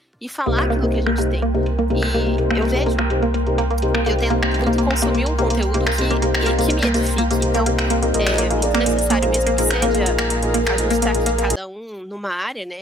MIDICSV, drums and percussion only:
0, 0, Header, 1, 2, 480
1, 0, Start_track
1, 0, Key_signature, -3, "minor"
1, 0, Tempo, 480000
1, 462, Time_signature, 4, 2, 24, 8
1, 11556, End_track
2, 0, Start_track
2, 0, Title_t, "Drums"
2, 462, Note_on_c, 9, 42, 58
2, 562, Note_off_c, 9, 42, 0
2, 585, Note_on_c, 9, 26, 70
2, 585, Note_on_c, 9, 42, 38
2, 685, Note_off_c, 9, 26, 0
2, 685, Note_off_c, 9, 42, 0
2, 702, Note_on_c, 9, 42, 89
2, 802, Note_off_c, 9, 42, 0
2, 825, Note_on_c, 9, 42, 39
2, 925, Note_off_c, 9, 42, 0
2, 942, Note_on_c, 9, 42, 64
2, 1042, Note_off_c, 9, 42, 0
2, 1065, Note_on_c, 9, 26, 60
2, 1065, Note_on_c, 9, 42, 39
2, 1165, Note_off_c, 9, 26, 0
2, 1165, Note_off_c, 9, 42, 0
2, 1182, Note_on_c, 9, 42, 86
2, 1282, Note_off_c, 9, 42, 0
2, 1305, Note_on_c, 9, 42, 37
2, 1405, Note_off_c, 9, 42, 0
2, 1422, Note_on_c, 9, 42, 63
2, 1522, Note_off_c, 9, 42, 0
2, 1545, Note_on_c, 9, 42, 40
2, 1645, Note_off_c, 9, 42, 0
2, 1662, Note_on_c, 9, 42, 86
2, 1762, Note_off_c, 9, 42, 0
2, 1786, Note_on_c, 9, 42, 37
2, 1886, Note_off_c, 9, 42, 0
2, 1902, Note_on_c, 9, 42, 61
2, 2002, Note_off_c, 9, 42, 0
2, 2025, Note_on_c, 9, 26, 56
2, 2025, Note_on_c, 9, 42, 37
2, 2125, Note_off_c, 9, 26, 0
2, 2125, Note_off_c, 9, 42, 0
2, 2142, Note_on_c, 9, 42, 85
2, 2242, Note_off_c, 9, 42, 0
2, 2265, Note_on_c, 9, 42, 40
2, 2365, Note_off_c, 9, 42, 0
2, 2382, Note_on_c, 9, 42, 61
2, 2482, Note_off_c, 9, 42, 0
2, 2505, Note_on_c, 9, 26, 75
2, 2505, Note_on_c, 9, 42, 36
2, 2605, Note_off_c, 9, 26, 0
2, 2605, Note_off_c, 9, 42, 0
2, 2622, Note_on_c, 9, 42, 86
2, 2722, Note_off_c, 9, 42, 0
2, 2745, Note_on_c, 9, 42, 37
2, 2845, Note_off_c, 9, 42, 0
2, 2862, Note_on_c, 9, 42, 59
2, 2962, Note_off_c, 9, 42, 0
2, 2985, Note_on_c, 9, 26, 58
2, 2985, Note_on_c, 9, 42, 38
2, 3085, Note_off_c, 9, 26, 0
2, 3085, Note_off_c, 9, 42, 0
2, 3102, Note_on_c, 9, 42, 83
2, 3202, Note_off_c, 9, 42, 0
2, 3225, Note_on_c, 9, 42, 37
2, 3325, Note_off_c, 9, 42, 0
2, 3342, Note_on_c, 9, 42, 64
2, 3442, Note_off_c, 9, 42, 0
2, 3465, Note_on_c, 9, 42, 38
2, 3565, Note_off_c, 9, 42, 0
2, 3582, Note_on_c, 9, 42, 81
2, 3682, Note_off_c, 9, 42, 0
2, 3705, Note_on_c, 9, 42, 35
2, 3805, Note_off_c, 9, 42, 0
2, 3822, Note_on_c, 9, 42, 63
2, 3922, Note_off_c, 9, 42, 0
2, 3945, Note_on_c, 9, 26, 59
2, 3945, Note_on_c, 9, 42, 36
2, 4045, Note_off_c, 9, 26, 0
2, 4045, Note_off_c, 9, 42, 0
2, 4062, Note_on_c, 9, 42, 83
2, 4162, Note_off_c, 9, 42, 0
2, 4185, Note_on_c, 9, 42, 40
2, 4285, Note_off_c, 9, 42, 0
2, 4302, Note_on_c, 9, 42, 57
2, 4402, Note_off_c, 9, 42, 0
2, 4425, Note_on_c, 9, 26, 73
2, 4425, Note_on_c, 9, 42, 36
2, 4525, Note_off_c, 9, 26, 0
2, 4525, Note_off_c, 9, 42, 0
2, 4542, Note_on_c, 9, 42, 86
2, 4642, Note_off_c, 9, 42, 0
2, 4665, Note_on_c, 9, 42, 36
2, 4765, Note_off_c, 9, 42, 0
2, 4782, Note_on_c, 9, 42, 57
2, 4882, Note_off_c, 9, 42, 0
2, 4905, Note_on_c, 9, 26, 64
2, 4905, Note_on_c, 9, 42, 38
2, 5005, Note_off_c, 9, 26, 0
2, 5005, Note_off_c, 9, 42, 0
2, 5022, Note_on_c, 9, 42, 81
2, 5122, Note_off_c, 9, 42, 0
2, 5145, Note_on_c, 9, 42, 37
2, 5245, Note_off_c, 9, 42, 0
2, 5262, Note_on_c, 9, 42, 61
2, 5362, Note_off_c, 9, 42, 0
2, 5386, Note_on_c, 9, 42, 38
2, 5486, Note_off_c, 9, 42, 0
2, 5502, Note_on_c, 9, 42, 81
2, 5602, Note_off_c, 9, 42, 0
2, 5625, Note_on_c, 9, 42, 35
2, 5725, Note_off_c, 9, 42, 0
2, 5742, Note_on_c, 9, 42, 62
2, 5842, Note_off_c, 9, 42, 0
2, 5865, Note_on_c, 9, 26, 63
2, 5865, Note_on_c, 9, 42, 36
2, 5965, Note_off_c, 9, 26, 0
2, 5965, Note_off_c, 9, 42, 0
2, 5983, Note_on_c, 9, 42, 78
2, 6083, Note_off_c, 9, 42, 0
2, 6105, Note_on_c, 9, 42, 37
2, 6205, Note_off_c, 9, 42, 0
2, 6222, Note_on_c, 9, 42, 56
2, 6322, Note_off_c, 9, 42, 0
2, 6345, Note_on_c, 9, 26, 76
2, 6345, Note_on_c, 9, 42, 35
2, 6445, Note_off_c, 9, 26, 0
2, 6445, Note_off_c, 9, 42, 0
2, 6462, Note_on_c, 9, 42, 81
2, 6562, Note_off_c, 9, 42, 0
2, 6586, Note_on_c, 9, 42, 35
2, 6686, Note_off_c, 9, 42, 0
2, 6702, Note_on_c, 9, 42, 58
2, 6802, Note_off_c, 9, 42, 0
2, 6825, Note_on_c, 9, 26, 62
2, 6825, Note_on_c, 9, 42, 35
2, 6925, Note_off_c, 9, 26, 0
2, 6925, Note_off_c, 9, 42, 0
2, 6942, Note_on_c, 9, 42, 85
2, 7042, Note_off_c, 9, 42, 0
2, 7065, Note_on_c, 9, 42, 35
2, 7165, Note_off_c, 9, 42, 0
2, 7182, Note_on_c, 9, 42, 62
2, 7282, Note_off_c, 9, 42, 0
2, 7306, Note_on_c, 9, 42, 37
2, 7406, Note_off_c, 9, 42, 0
2, 7422, Note_on_c, 9, 42, 83
2, 7522, Note_off_c, 9, 42, 0
2, 7545, Note_on_c, 9, 42, 33
2, 7645, Note_off_c, 9, 42, 0
2, 7662, Note_on_c, 9, 42, 60
2, 7762, Note_off_c, 9, 42, 0
2, 7785, Note_on_c, 9, 26, 65
2, 7785, Note_on_c, 9, 42, 36
2, 7885, Note_off_c, 9, 26, 0
2, 7885, Note_off_c, 9, 42, 0
2, 7902, Note_on_c, 9, 42, 79
2, 8002, Note_off_c, 9, 42, 0
2, 8026, Note_on_c, 9, 42, 37
2, 8125, Note_off_c, 9, 42, 0
2, 8142, Note_on_c, 9, 42, 58
2, 8242, Note_off_c, 9, 42, 0
2, 8265, Note_on_c, 9, 26, 75
2, 8265, Note_on_c, 9, 42, 36
2, 8365, Note_off_c, 9, 26, 0
2, 8365, Note_off_c, 9, 42, 0
2, 8382, Note_on_c, 9, 42, 81
2, 8482, Note_off_c, 9, 42, 0
2, 8505, Note_on_c, 9, 42, 35
2, 8605, Note_off_c, 9, 42, 0
2, 8622, Note_on_c, 9, 42, 58
2, 8722, Note_off_c, 9, 42, 0
2, 8745, Note_on_c, 9, 26, 66
2, 8745, Note_on_c, 9, 42, 36
2, 8845, Note_off_c, 9, 26, 0
2, 8845, Note_off_c, 9, 42, 0
2, 8862, Note_on_c, 9, 42, 81
2, 8962, Note_off_c, 9, 42, 0
2, 8985, Note_on_c, 9, 42, 34
2, 9085, Note_off_c, 9, 42, 0
2, 9102, Note_on_c, 9, 42, 58
2, 9202, Note_off_c, 9, 42, 0
2, 9225, Note_on_c, 9, 42, 35
2, 9325, Note_off_c, 9, 42, 0
2, 9342, Note_on_c, 9, 42, 76
2, 9442, Note_off_c, 9, 42, 0
2, 9466, Note_on_c, 9, 42, 36
2, 9566, Note_off_c, 9, 42, 0
2, 9582, Note_on_c, 9, 42, 61
2, 9682, Note_off_c, 9, 42, 0
2, 9705, Note_on_c, 9, 26, 62
2, 9705, Note_on_c, 9, 42, 36
2, 9805, Note_off_c, 9, 26, 0
2, 9805, Note_off_c, 9, 42, 0
2, 9822, Note_on_c, 9, 42, 77
2, 9922, Note_off_c, 9, 42, 0
2, 9945, Note_on_c, 9, 42, 37
2, 10045, Note_off_c, 9, 42, 0
2, 10062, Note_on_c, 9, 42, 58
2, 10162, Note_off_c, 9, 42, 0
2, 10185, Note_on_c, 9, 26, 77
2, 10185, Note_on_c, 9, 42, 36
2, 10285, Note_off_c, 9, 26, 0
2, 10285, Note_off_c, 9, 42, 0
2, 10302, Note_on_c, 9, 42, 88
2, 10402, Note_off_c, 9, 42, 0
2, 10425, Note_on_c, 9, 42, 37
2, 10525, Note_off_c, 9, 42, 0
2, 10542, Note_on_c, 9, 42, 57
2, 10642, Note_off_c, 9, 42, 0
2, 10665, Note_on_c, 9, 26, 63
2, 10665, Note_on_c, 9, 42, 35
2, 10765, Note_off_c, 9, 26, 0
2, 10765, Note_off_c, 9, 42, 0
2, 10782, Note_on_c, 9, 42, 86
2, 10882, Note_off_c, 9, 42, 0
2, 10905, Note_on_c, 9, 42, 34
2, 11005, Note_off_c, 9, 42, 0
2, 11022, Note_on_c, 9, 42, 63
2, 11122, Note_off_c, 9, 42, 0
2, 11145, Note_on_c, 9, 42, 37
2, 11245, Note_off_c, 9, 42, 0
2, 11262, Note_on_c, 9, 42, 86
2, 11362, Note_off_c, 9, 42, 0
2, 11385, Note_on_c, 9, 42, 38
2, 11485, Note_off_c, 9, 42, 0
2, 11501, Note_on_c, 9, 42, 63
2, 11556, Note_off_c, 9, 42, 0
2, 11556, End_track
0, 0, End_of_file